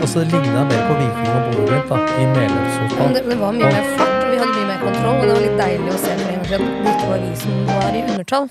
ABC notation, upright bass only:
X:1
M:4/4
L:1/8
Q:"Swing" 1/4=146
K:Ab
V:1 name="Upright bass" clef=bass
B,,,4 F,,,4 | E,,3 =D,, B,,,2 =A,,,2 | A,,,4 E,,3 B,,, | C,,4 E,,3 z |
A,,,2 B,,,2 C,,2 E,,2 |]